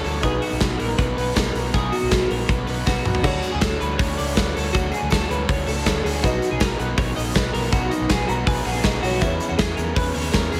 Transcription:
Already playing: F#3 A4
0.04 D2 A3 D4 F#4 C#5, open hi-hat, tambourine
0.21 B1 B2 F#3 B3 D#4 F#4 G#4 B4, kick, closed hi-hat, tambourine
0.42 F#4, open hi-hat, tambourine
0.52 B1
0.60 B1 B3 D#4 F#4 B4, kick, snare, closed hi-hat, tambourine
0.80 A#1 A#4, open hi-hat, tambourine
0.98 B1 B3 D#4 F#4 B4, kick, closed hi-hat
1.17 B1 B3 D#4 F#4 B4, open hi-hat, tambourine
1.36 B1 B3 D#4 F#4 A#4 B4, kick, snare, closed hi-hat, tambourine
1.55 B1 B3 D#4 F#4 B4, open hi-hat, tambourine
1.74 B1 B2 F#3 B3 D#4 F#4 G#4 B4, kick, closed hi-hat, tambourine
1.92 F#4, open hi-hat, tambourine
2.03 B1
2.11 B1 B3 D#4 F#4 B4, kick, snare, closed hi-hat, tambourine
2.30 A#1 A#4, open hi-hat
2.49 B1 B3 D#4 F#4 B4, kick, closed hi-hat
2.67 B1 B3 D#4 F#4 B4, open hi-hat, tambourine
2.86 B1 B3 D#4 F#4 B4, kick, snare, tambourine
3.05 B1 B3 D#4 F#4 B4, mid tom, tambourine
3.15 floor tom
3.22 D2 D3 F#3 A3 D4 F#4 A4 C#5, kick, crash, tambourine
3.26 C#5
3.42 hi-hat pedal, open hi-hat, tambourine
3.51 D2 G#4
3.61 D2 D3 F#3 A3 D4 F#4 A4 C#5, kick, snare, hi-hat pedal, open hi-hat, tambourine
3.80 D2 A3 D4 F#4 B4 C#5, hi-hat pedal, open hi-hat
3.98 D2 A3 D4 F#4 C#5, kick, hi-hat pedal, open hi-hat, tambourine
4.17 C#2 D5, hi-hat pedal, open hi-hat, tambourine
4.36 D2 D3 F#3 A3 D4 F#4 B4 C#5, kick, snare, hi-hat pedal, open hi-hat, tambourine
4.55 D2 A3 D4 F#4 A4 C#5, hi-hat pedal, open hi-hat, tambourine
4.73 D2 D3 F#3 A3 D4 F#4 C#5, kick, hi-hat pedal, open hi-hat, tambourine
4.92 G#4, hi-hat pedal, open hi-hat, tambourine
5.02 D2
5.10 D2 D3 F#3 A3 D4 F#4 A4 C#5, kick, snare, hi-hat pedal, open hi-hat, tambourine
5.29 D2 A3 D4 F#4 B4 C#5, hi-hat pedal, open hi-hat, tambourine
5.47 D2 A3 D4 F#4 C#5, kick, hi-hat pedal, open hi-hat
5.67 C#2 A4, hi-hat pedal, open hi-hat, tambourine
5.86 D2 D3 F#3 A3 D4 F#4 C#5, kick, snare, hi-hat pedal, open hi-hat, tambourine
6.04 D2 A3 D4 F#4 G#4 C#5, hi-hat pedal, open hi-hat, tambourine
6.22 B1 B2 F#3 B3 D#4 F#4 B4 D#5, kick, hi-hat pedal, open hi-hat, tambourine
6.42 hi-hat pedal, open hi-hat, tambourine
6.51 B1 G#4
6.60 B1 B2 F#3 B3 D#4 F#4 A#4 B4, kick, snare, hi-hat pedal, open hi-hat, tambourine
6.78 B1 B3 D#4 F#4 B4, hi-hat pedal, open hi-hat
6.97 B1 B3 D#4 F#4 B4 C#5, kick, hi-hat pedal, open hi-hat
7.16 A#1 D#5, hi-hat pedal, open hi-hat, tambourine
7.34 B1 B2 F#3 B3 D#4 F#4 B4, kick, snare, hi-hat pedal, open hi-hat, tambourine
7.53 B1 B3 D#4 F#4 A#4 B4, hi-hat pedal, open hi-hat, tambourine
7.71 B1 B2 F#3 B3 D#4 F#4 B4, kick, hi-hat pedal, open hi-hat, tambourine
7.90 D#4, hi-hat pedal, open hi-hat, tambourine
8.01 B1
8.09 B1 B2 F#3 B3 D#4 F#4 G#4 B4, kick, snare, hi-hat pedal, open hi-hat, tambourine
8.27 B1 B3 D#4 F#4 B4 A#5, hi-hat pedal, open hi-hat
8.45 B1 B3 D#4 F#4 B4 G#5, kick, hi-hat pedal, open hi-hat, tambourine
8.65 A#1 G#4 F#5, hi-hat pedal, open hi-hat, tambourine
8.83 B1 B2 F#3 B3 D#4 F#4 B4 D#5, kick, snare, hi-hat pedal, open hi-hat, tambourine
9.01 B1 B3 D#4 F#4 B4 C#5, hi-hat pedal, open hi-hat, tambourine
9.20 E2 E3 B3 C#4 E4 G#4 B4, kick, hi-hat pedal, open hi-hat, tambourine
9.25 C#5
9.40 hi-hat pedal, open hi-hat, tambourine
9.49 E2 F#4
9.58 E2 E3 B3 C#4 G#4, kick, snare, hi-hat pedal, open hi-hat, tambourine
9.77 E2 B3 C#4 G#4 A#4, hi-hat pedal, open hi-hat, tambourine
9.95 E2 E3 B3 C#4 G#4 B4, kick, hi-hat pedal, open hi-hat
10.14 D#2 C#5, hi-hat pedal, open hi-hat, tambourine
10.32 E2 E3 B3 C#4 G#4 A#4, kick, snare, open hi-hat, tambourine
10.51 E2 B3 C#4 G#4, hi-hat pedal, open hi-hat, tambourine

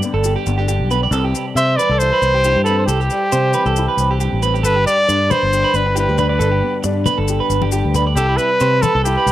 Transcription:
Already playing: G2 D4 G4
0.03 D3 B3, maracas
0.14 G1 A4
0.24 G4, maracas
0.36 G4
0.46 G1 B3, maracas
0.58 D4 G4
0.68 G2 G4, maracas
0.80 B1
0.91 B3 B4, maracas
1.03 D5
1.11 C2 C3 A4, maracas
1.24 G4
1.35 G3, maracas
1.55 C3 C5 E5, muted nylon-string guitar stroke, maracas
1.77 E3 G3 B4 D5, maracas
1.89 C2 A4
1.99 E4 C5, maracas
2.13 B4
2.22 C2, muted nylon-string guitar stroke, maracas
2.34 G4
2.44 G2 E4 G4, maracas
2.56 G2
2.64 A4 B4, maracas
2.69 C4
2.79 C5
2.86 C2 G4 A4, maracas
3.00 G4, maracas
3.10 G3, maracas
3.32 C3 C4 C5, maracas
3.53 E3 B4, maracas
3.65 C2 A4, maracas
3.76 E4, maracas
3.88 B4
3.97 C2 C4, maracas
4.11 G4
4.20 G2 G4, maracas
4.33 A1
4.43 C4 B4, maracas
4.54 G4, maracas
4.63 G1 G2 A4 B4, maracas
4.76 G4
4.87 G3 D5, maracas
5.09 G2 D4 D5, maracas
5.30 D3 G3 B4 C5, high conga, low conga, maracas
5.43 G1
5.53 G4, maracas
5.64 B4
5.74 G1 D4 B4, maracas
5.86 muted clean electric guitar stroke
5.95 G2 E4 G4 B4, maracas
6.08 D2 G4
6.18 D4 B4, low conga, maracas
6.29 D5
6.39 G1 G2 A4, maracas
6.52 G4
6.62 B3
6.84 G2 D4, muted clean electric guitar stroke, maracas
7.06 D3 B3 B4, high conga, low conga, maracas
7.18 G1 A4
7.28 G4, maracas
7.40 B4
7.49 G1 D4, maracas
7.62 G4, high conga
7.72 G2 G4, maracas
7.84 D2
7.94 D4 B4, low conga, maracas
8.07 D5
8.15 C2 C3 G4 A4, maracas
8.29 E4
8.37 G3 B4, maracas
8.60 C3 C4 C5, maracas
8.82 A4 B4, muted nylon-string guitar stroke, high conga, low conga, maracas
8.95 C2 A4
9.04 E4 G4, maracas
9.17 B4
9.26 C2, maracas

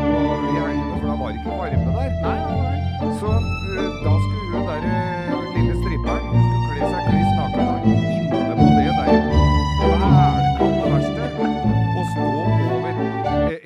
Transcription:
Already playing: D4 D5
0.01 F#5
0.14 D2 D3 B5
0.57 C#6
0.68 A5 D6
0.94 D2 G5
1.46 A3 D4 F4 A4 F5
1.72 E1 E2 E5
2.24 A3 C#4 G4 A4 G5
2.50 F1 F2 F5
2.75 G5
3.01 A3 D4 A4 D5 A5
3.26 F1 F2 E6
3.78 A3 D4 A4 D5 D6
4.03 G1 G2 C6
4.55 A#3 D4 G4 D5 A#5
4.80 A1 A2 A5
5.31 C4 D4 F#4 D5 C6
5.56 A#1 A#2 A#5
5.81 C6
6.07 A#3 D4 G4 D5 D6
6.32 A#1 A#2 A#5
6.82 A#3 D4 G4 D5 A5
7.08 G1 G2 G5
7.58 B3 E4 G4 D5 F#5
7.83 A1 A2 E5
8.33 B3 E4 G4 C#5 G5
8.58 D2 D3 F#5
8.83 G5
9.07 A3 D4 F#4 D5 A5
9.31 D2 D3 B5
9.82 G3 E4 G4 B4 G5
10.08 C#2 C#3 F#5
10.60 G3 E4 G4 A#4 E5
10.86 D2 D3 D5
11.39 A3 D4 F#4 A4 F#5
11.65 A1 A2 A5
12.18 A3 D4 F#4 A4
12.45 A1 A2 E4
12.71 F#4
12.98 A3 C#4 G4
13.24 D2 D4 A4 D5 F#5

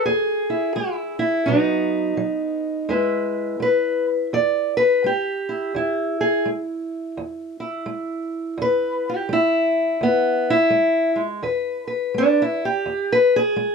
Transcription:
0.06 E2 G#4
0.50 E4
0.76 G#3 E4
1.19 E4
1.46 B2 F#3 B3 D#4
2.17 F#3
2.89 E2 G#3 E4 B4
3.60 G#3 B4
4.33 E2 D5
4.77 B4
5.04 G#3 G4
5.49 E4
5.75 E2 E4
6.21 G#4
6.45 G#3
7.17 E2
7.60 E4
7.86 G#3
8.58 E2
8.62 B4
9.09 G4
9.29 G#3 E4
10.01 E2 B3
10.50 E4
10.70 G#3
11.16 G#3
11.43 E2 B4
11.87 B4
12.14 G#3 D4
12.42 E4
12.65 G4
12.86 E2
13.12 B4
13.36 G#4
13.56 G#3

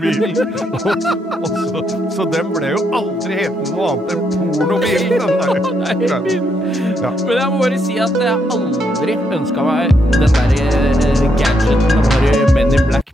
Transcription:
Already playing: F#3 A3 B3 E4 G#4 E5
0.13 shaker
0.35 shaker
0.57 shaker
0.79 shaker
0.92 C#5
1.01 shaker
1.45 shaker
1.67 shaker
1.89 shaker
2.11 shaker
2.33 shaker
2.55 shaker
2.77 shaker
2.95 D4
3.21 shaker
3.44 shaker
3.66 shaker
3.88 shaker
4.09 shaker
4.31 shaker
4.53 shaker
4.60 B4
4.76 B4
4.98 shaker
5.20 shaker
5.28 C#5
5.42 shaker
5.64 shaker
5.86 shaker
6.07 shaker
6.29 shaker
6.55 A3 B3
6.74 shaker
6.96 shaker
7.18 shaker
7.40 shaker
7.62 shaker
7.84 shaker
8.06 shaker
8.15 B4
8.30 B4
8.51 shaker
8.73 shaker
8.80 A4
8.95 shaker
9.90 A1 G#3, kick
10.13 cabasa, claves
10.27 kick, shaker
10.35 clap
10.49 kick, shaker
10.57 cabasa
10.71 shaker
10.79 E1
10.87 E4
10.93 shaker
11.01 cabasa
11.15 shaker
11.38 shaker
11.45 A1, clap, cabasa, claves
11.60 claves, shaker
11.67 B4
11.80 B4
11.89 cabasa, claves
12.04 shaker
12.11 clap
12.26 shaker
12.33 C#5, cabasa
12.48 kick, shaker
12.56 E1
12.70 shaker
12.77 A1, kick, cabasa, claves
12.92 shaker

